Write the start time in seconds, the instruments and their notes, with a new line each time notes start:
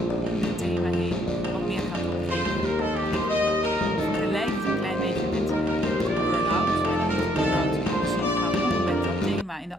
Already playing: tuba A#1
0.09 grand piano D3 D4 D5, high bongo, high conga, long guiro
0.27 high bongo, high conga, high timbale
0.43 grand piano F3 F4 A4, high bongo, high conga, high timbale, low timbale, short guiro, claves
0.59 tuba F2, grand piano F3 F4 A4, high bongo, high conga, short guiro
0.77 high bongo, high conga, high timbale, long guiro
0.93 grand piano F3 F4 A4, high bongo, high conga, high timbale, claves
1.10 tuba A#1, high bongo, low bongo, high conga, low timbale, short guiro
1.26 grand piano D3 D4 D5, high conga, short guiro
1.44 high bongo, high conga, high timbale, long guiro, claves
1.60 grand piano F3 F4 G#4, high bongo, high conga
1.78 high bongo, high conga, high timbale, low timbale, short guiro
1.94 tuba F2, grand piano D3 D4 D5, high bongo, high timbale, short guiro, claves
2.12 high bongo, high conga, long guiro
2.28 grand piano F3 F4 G#4, horn section C5, high bongo, high conga, high timbale
2.45 tuba D#2, high bongo, low bongo, high conga, high timbale, low timbale, short guiro, claves
2.62 grand piano G3 G4 A#4, horn section A#4, high conga, short guiro
2.79 grand piano D#3 D#4 D#5, horn section A4, high bongo, high conga, long guiro
2.96 horn section G4, high bongo, high conga, high timbale
3.13 grand piano G3 G4 A#4, horn section C5, high bongo, high conga, high timbale, low timbale, short guiro, claves
3.29 tuba D#2, grand piano G3 G4 A#4, horn section D#5, high bongo, high conga, short guiro
3.47 high bongo, high conga, high timbale, long guiro
3.63 grand piano G3 G4 A#4, horn section A#4, high bongo, high conga, high timbale, claves
3.81 tuba A1, high bongo, low bongo, high conga, low timbale, short guiro
3.97 grand piano D#3 D#4 D#5, horn section A4, high conga, short guiro
4.14 high bongo, high conga, high timbale, long guiro, claves
4.31 grand piano G3 G4 A4, horn section G4, high bongo, high conga
4.48 high bongo, high conga, high timbale, low timbale, short guiro
4.64 tuba G#1, grand piano D#3 D#4 D#5, horn section G4, high bongo, high timbale, short guiro, claves
4.82 horn section C5, high bongo, high conga, long guiro
4.98 grand piano F#3 F#4 G#4, high bongo, high conga, high timbale
5.15 tuba D#2, high bongo, low bongo, high conga, low timbale, short guiro, claves
5.32 grand piano G3 G4 A#4, high conga, low timbale, short guiro
5.49 grand piano D#3 D#4 D#5, horn section A#4, high bongo, high conga, long guiro
5.66 horn section A#4, high bongo, high conga, high timbale
5.83 grand piano G3 G4 A#4, horn section C5, high bongo, high conga, high timbale, low timbale, short guiro, claves
6.00 tuba A#1, high conga, short guiro
6.06 horn section D5
6.17 grand piano D#3 D#4 D#5, high bongo, high conga, high timbale, long guiro
6.34 grand piano G3 G4 A#4, high bongo, high conga, high timbale, claves
6.50 tuba F1, high bongo, low bongo, high conga, low timbale, short guiro
6.67 grand piano D#3 D#4 D#5, high bongo, high conga, high timbale, short guiro
6.85 horn section A4, high bongo, high conga, high timbale, long guiro, claves
7.01 grand piano A3 A4 C5, high conga, high timbale
7.08 horn section A#4
7.18 grand piano A3 A4 C5, high bongo, high conga, low timbale, short guiro
7.34 tuba C2, grand piano D#3 D#4 D#5, horn section A4, high bongo, high conga, low conga, high timbale, short guiro, claves
7.52 high bongo, high conga, low conga, high timbale, long guiro
7.69 grand piano A3 A4 C5, high bongo, high conga
7.86 tuba A#1, horn section C5, high bongo, low bongo, high conga, high timbale, low timbale, short guiro, claves
8.02 grand piano D3 D4 D5, high bongo, high conga, short guiro
8.19 grand piano D3 D4 D5, horn section D5, high bongo, high conga
8.37 high bongo, high conga, high timbale
8.53 grand piano F3 F4 G4, horn section D5, high bongo, high conga, high timbale, low timbale, short guiro, claves
8.71 tuba F2, high conga, short guiro
8.87 grand piano D3 D4 D5, horn section A#4, high bongo, high conga, high timbale, long guiro
9.04 grand piano F3 F4 G4, high bongo, high conga, high timbale, claves
9.21 tuba G2, high bongo, low bongo, high conga, low timbale, short guiro
9.38 high timbale